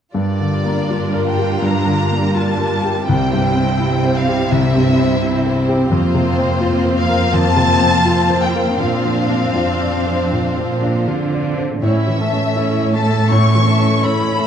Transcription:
0.14 grand piano G2, cello section G2, viola section G3 D4, violin section F4 A#4 D5
0.40 grand piano D3
0.65 grand piano A#3
0.89 grand piano F4
1.14 grand piano A#4
1.27 violin section G5
1.38 grand piano G4
1.62 grand piano G2, violin section A#5
1.87 grand piano D3
2.11 grand piano A#3
2.35 grand piano F4, violin section A5
2.60 grand piano A#4
2.84 grand piano G4
3.07 grand piano C2, cello section C3, viola section C4, violin section E4 C5 G5
3.33 grand piano G2
3.56 grand piano C4
3.80 grand piano E4
4.04 grand piano C5
4.16 violin section F5
4.28 grand piano G4
4.52 grand piano C2, violin section E5
4.75 grand piano G2
4.99 grand piano C4
5.22 grand piano E4
5.46 grand piano C5
5.68 grand piano G4
5.91 grand piano F2, cello section F2, viola section A#3, violin section F4 C5
6.14 grand piano C3
6.38 grand piano C4
6.61 grand piano F4
6.85 grand piano C5
6.98 violin section F5
7.09 grand piano A#4
7.33 grand piano F2, violin section A5
7.56 grand piano C3
7.81 grand piano C4
8.05 grand piano F4
8.30 grand piano C5
8.42 violin section G5
8.55 grand piano A#4
8.80 grand piano A#2, cello section A#2, viola section C4 D4, violin section C5 F5
9.05 grand piano F3
9.30 grand piano D4
9.55 cello section F2, grand piano F4
9.81 grand piano D5
10.06 grand piano C5
10.32 grand piano A#2
10.57 grand piano F3
10.71 cello section A#2
10.82 grand piano D4
11.08 cello section D3, grand piano F4
11.32 grand piano D5
11.58 grand piano C5
11.82 grand piano A2, cello section A2, viola section C#4 E4, violin section C#5 E5
12.07 grand piano E3
12.19 viola section A3 C#4, violin section A4 E5
12.33 grand piano C#4
12.56 viola section C#4 E4, grand piano A4, violin section C#5
12.82 grand piano C#5
12.92 viola section A3 C#4, violin section A4 E5 A5
13.06 grand piano A4
13.29 grand piano A2, viola section C#4 E4, violin section C#5 C#6
13.55 grand piano E3
13.65 viola section A3 C#4, violin section A4 E5
13.79 grand piano C#4
14.01 viola section C#4 E4, grand piano A4, violin section C#5 B5
14.27 grand piano C#5
14.36 viola section A3 C#4, violin section A4 E5

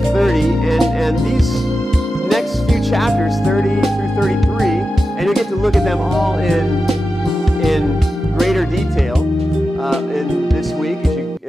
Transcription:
Already playing: fingered electric bass A#1, tonewheel organ D3 G#3 A#3 C4 F4, tine electric piano G#3 C4 D4 A#4, string section A#4 A#5
0.03 marimba D5, closed hi-hat, muted conga, low conga
0.27 snare
0.40 tine electric piano G#3 C4 D4 A#4, closed hi-hat, tambourine, muted conga, high conga
0.79 marimba F5, snare, closed hi-hat, tambourine, muted conga
1.17 tine electric piano G#3 C4 D4 F4, string section C5 C6, open hi-hat, tambourine, muted conga, high conga
1.39 kick
1.55 closed hi-hat, tambourine, low conga
1.93 kick, closed hi-hat, tambourine
2.15 high conga
2.31 marimba D5, snare, closed hi-hat, tambourine
2.54 fingered electric bass A#1
2.68 fingered electric bass G#1, tine electric piano G#3 C4 D4 A#4, tonewheel organ G#3 G#4, string section G#4 G#5, kick, closed hi-hat, tambourine, high conga, low conga
3.07 marimba F5, closed hi-hat, low conga
3.44 tine electric piano G#3 C4 D4 G#4, closed hi-hat, high conga
3.83 marimba G5, snare, closed hi-hat, tambourine
4.21 tine electric piano G#3 C4 D4 A#4, closed hi-hat, tambourine, muted conga, high conga
4.43 kick
4.59 marimba G5, closed hi-hat, tambourine, low conga
4.98 kick, closed hi-hat, tambourine
5.20 high conga
5.35 snare, closed hi-hat, tambourine
5.57 fingered electric bass G#1
5.73 fingered electric bass G1, tonewheel organ F3 G3 F4, tine electric piano F3 D4 D#4 G4, string section G4 G5, marimba F5, kick, open hi-hat, tambourine, muted conga, high conga, low conga
6.11 marimba D#5, closed hi-hat, tambourine, muted conga, low conga
6.49 tine electric piano F3 D#4 F4 G4, closed hi-hat, muted conga, high conga
6.88 snare, closed hi-hat, tambourine, muted conga
7.25 tine electric piano F3 D#4 F4 G4, open hi-hat, tambourine, muted conga, high conga
7.47 kick
7.63 fingered electric bass G1, closed hi-hat, tambourine, muted conga, low conga
7.85 fingered electric bass G1
8.01 kick, closed hi-hat, tambourine, muted conga
8.23 fingered electric bass G#1, high conga
8.39 string section F4 F5, snare, closed hi-hat, tambourine
8.61 fingered electric bass A#1
8.77 fingered electric bass D2, closed hi-hat, tambourine, muted conga, high conga, low conga
8.99 kick
9.14 fingered electric bass D#2, tine electric piano F3 D#4 F4 G4, string section A#3 G4 D#5, marimba D#4, kick, closed hi-hat
9.38 snare
9.52 marimba G4, closed hi-hat, high conga
9.75 muted fingered electric bass stroke
9.90 tine electric piano F3 A#3 D#4 F4, snare, closed hi-hat
10.29 marimba F4, closed hi-hat, high conga
10.51 kick
10.66 closed hi-hat, muted conga, low conga
11.04 tine electric piano F3 A#3 D#4 F4, marimba A#4, kick, closed hi-hat, muted conga

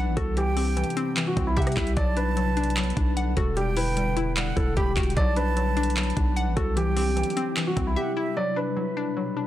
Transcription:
Already playing: ambient pad E3 B3 D4, synth pluck F#3 D4 F#5, grand piano B4
0.07 808-style bass A1
0.17 808-style bass C2, synth pluck F#4, grand piano A4, kick, closed hi-hat
0.37 ambient pad C3 G3 E4, synth pluck E3, grand piano G4, flute G5, closed hi-hat
0.57 synth pluck C4, grand piano G4, open hi-hat
0.77 synth pluck E3, closed hi-hat
0.84 closed hi-hat
0.90 closed hi-hat
0.97 synth pluck C4, closed hi-hat
1.17 synth pluck E3, clap, closed hi-hat
1.27 grand piano F#4
1.36 808-style bass C2, synth pluck C4, kick, closed hi-hat
1.47 grand piano E4
1.57 808-style bass C3, grand piano G4, synth pluck E5, flute F#5, kick, closed hi-hat
1.62 closed hi-hat
1.67 cross-stick, closed hi-hat
1.72 closed hi-hat
1.76 808-style bass C2, synth pluck E4, flute E5, kick, clap, closed hi-hat
1.87 closed hi-hat
1.97 808-style bass B1, ambient pad D3 B3 D4, synth pluck F#3, grand piano D5, flute A5, kick, closed hi-hat
2.17 synth pluck D4, grand piano B4, closed hi-hat
2.37 synth pluck F#3, closed hi-hat
2.57 synth pluck D4, closed hi-hat
2.63 closed hi-hat
2.70 closed hi-hat
2.77 synth pluck F#3, clap, closed hi-hat
2.83 closed hi-hat
2.90 closed hi-hat
2.97 808-style bass B1, synth pluck D4, kick, closed hi-hat
3.17 synth pluck F#5, closed hi-hat
3.37 808-style bass E1, synth pluck F#4, grand piano A4, kick, closed hi-hat
3.57 synth pluck G3, ambient pad G3 E4, grand piano G4, flute G5, closed hi-hat
3.77 synth pluck E4, grand piano B4, open hi-hat
3.97 synth pluck G3, closed hi-hat
4.17 synth pluck E4, closed hi-hat
4.37 synth pluck G3, flute F#5, clap, closed hi-hat
4.56 808-style bass E1, synth pluck E4, grand piano A4, kick, closed hi-hat
4.77 808-style bass E1, grand piano G4, synth pluck G4, flute B5, kick, closed hi-hat
4.96 808-style bass E1, synth pluck F#4, flute G5, kick, clap, closed hi-hat
5.03 closed hi-hat
5.10 closed hi-hat
5.16 808-style bass B1, synth pluck F#3, ambient pad F#3 B3 D4, grand piano D5, flute A5, kick, closed hi-hat
5.36 synth pluck D4, grand piano B4, closed hi-hat
5.57 synth pluck F#3, closed hi-hat
5.77 synth pluck D4, closed hi-hat
5.83 closed hi-hat
5.90 closed hi-hat
5.97 synth pluck F#3, clap, closed hi-hat
6.03 closed hi-hat
6.10 closed hi-hat
6.17 808-style bass B1, synth pluck D4, kick, closed hi-hat
6.36 synth pluck F#5, closed hi-hat
6.47 808-style bass A1
6.57 808-style bass C2, synth pluck F#4, grand piano A4, kick, closed hi-hat
6.77 ambient pad C3 G3 E4, synth pluck E3, grand piano G4, flute G5, closed hi-hat
6.96 synth pluck C4, grand piano G4, open hi-hat
7.17 synth pluck E3, closed hi-hat
7.23 closed hi-hat
7.30 closed hi-hat
7.37 synth pluck C4, closed hi-hat
7.57 synth pluck E3, clap, closed hi-hat
7.67 grand piano F#4
7.77 808-style bass C2, synth pluck C4, kick, closed hi-hat
7.87 grand piano E4
7.96 grand piano G4, synth pluck E5, flute F#5
8.17 synth pluck E4, flute E5
8.37 ambient pad B2 F#3 D4, synth pluck F#3, grand piano D5
8.56 synth pluck D4, grand piano B4
8.77 synth pluck F#3
8.97 synth pluck D4
9.17 synth pluck F#3
9.37 synth pluck D4

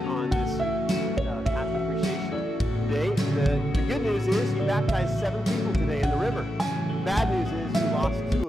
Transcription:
Already playing: analog synth pad C#3 E3 B3 F#4 A4, clean electric guitar A3 F#4 B4, felt piano A5
0.04 clean electric guitar C#4
0.31 analog synth pad E3 A3 C#4 F#4 A4, clean electric guitar A3, felt piano F#5, kick, ride
0.59 clean electric guitar E4, felt piano E5
0.89 clean electric guitar F#4, snare, ride, tambourine
1.17 felt piano C#5, clean electric guitar C#5, kick
1.46 clean electric guitar F#4, felt piano E5, kick, ride
1.74 felt piano E5
2.03 clean electric guitar F#4, snare, ride, tambourine
2.32 clean electric guitar E4, felt piano D5
2.60 analog synth pad A2 C#3 D3 B3, clean electric guitar A2, kick, ride
2.89 clean electric guitar A3
3.17 clean electric guitar C#4, snare, ride, tambourine
3.46 clean electric guitar F#4, kick
3.75 clean electric guitar C#4, kick, ride
4.03 clean electric guitar F#4
4.32 clean electric guitar C#4, snare, ride, tambourine
4.59 clean electric guitar A3, felt piano D5
4.88 clean electric guitar A2, analog synth pad E3 A3, felt piano E5, kick, ride
5.18 clean electric guitar F#3
5.46 clean electric guitar C#4, snare, ride, tambourine
5.75 clean electric guitar E4, kick
6.03 clean electric guitar C#4, felt piano F#5, kick, ride
6.32 clean electric guitar E4
6.60 clean electric guitar C#4, felt piano G#5, snare, ride, tambourine
6.89 clean electric guitar F#3
7.16 analog synth pad A2 B3 F#4 G#4, clean electric guitar A2, felt piano F#5, kick, ride
7.46 clean electric guitar F#3
7.74 clean electric guitar B3, felt piano E5, snare, ride, tambourine
8.03 clean electric guitar E4, felt piano C#5, kick
8.32 clean electric guitar B3, kick, ride

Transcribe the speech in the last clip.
on this uh, Pastor Appreciation Day. The, the good news is you baptized seven people today in the river. The bad news is you lost two